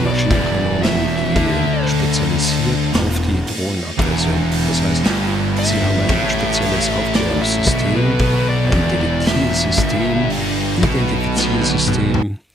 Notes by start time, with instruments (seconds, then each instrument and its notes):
Already playing: picked electric bass B1, distorted electric guitar B2
0.06 lead electric guitar D5
0.30 picked electric bass E1, distorted electric guitar E2, kick, open hi-hat
0.83 lead electric guitar E5, snare, open hi-hat
1.35 picked electric bass D2, distorted electric guitar D3, kick, open hi-hat
1.89 open hi-hat
2.42 open hi-hat
2.93 picked electric bass E1, distorted electric guitar E2, snare, open hi-hat
3.47 open hi-hat
3.99 picked electric bass E1, distorted electric guitar E2, kick, open hi-hat
4.52 open hi-hat
5.03 picked electric bass G1, distorted electric guitar G2, snare, open hi-hat
5.56 lead electric guitar E5, open hi-hat
6.08 picked electric bass A1, distorted electric guitar A2, kick, open hi-hat
6.37 snare
6.62 open hi-hat
7.14 lead electric guitar D5, snare, open hi-hat
7.42 lead electric guitar E5
7.66 picked electric bass B1, distorted electric guitar B2, kick, open hi-hat
7.96 lead electric guitar B4
8.19 kick, open hi-hat
8.49 lead electric guitar D5
8.72 picked electric bass E1, distorted electric guitar E2, kick, open hi-hat
9.26 lead electric guitar E5, snare, open hi-hat
9.77 picked electric bass G1, distorted electric guitar G2, kick, open hi-hat
10.30 open hi-hat
10.81 picked electric bass B1, distorted electric guitar B2, kick, open hi-hat
11.37 snare
11.62 high tom
11.88 mid tom
12.14 floor tom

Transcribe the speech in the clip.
Maschinenkanonen, die spezialisiert auf die Drohnenabwehr sind. Das heißt, sie haben ein spezielles Aufklärungssystem, ein Detektiersystem, Identifiziersystem,